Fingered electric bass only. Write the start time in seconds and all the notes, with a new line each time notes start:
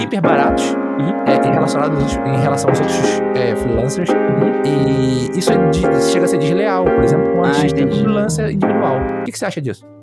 0.25 A#1
1.49 C2
1.99 A#1
2.34 G#1
2.69 F1
4.28 C2
4.78 D#2
5.48 D#2
7.07 C#2
7.58 D#2
7.92 C#2
8.27 D#2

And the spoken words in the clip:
hiper baratos Uhum. é, em, aos outros- em relação aos outros é, freelancers. Uhum. E isso é de- chega a ser desleal, por exemplo, com um Ah, artista entendi. freelancer individual. O que, que você acha disso?